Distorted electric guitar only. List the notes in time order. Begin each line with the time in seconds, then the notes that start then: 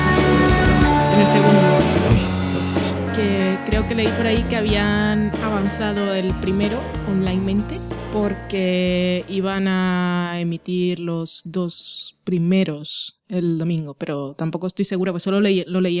Already playing: D3 A3 D4 F#4
0.17 D3 A3 D4 F#4
0.49 D3 A3 D4 F#4
0.64 A3 D4 F#4
0.98 A3 D4 F#4
1.15 D3 A3 D4 F#4
1.30 A3 D4 F#4
1.46 D3 A3 D4 F#4
1.79 D3 A3 D4 F#4
1.95 A3 D4 F#4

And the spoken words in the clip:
No sé si te gustará tanto. En el segundo, Uy, entonces. que creo que leí por ahí que habían avanzado el primero onlinemente porque iban a emitir los dos primeros el domingo, pero tampoco estoy segura, pues solo leí- lo leí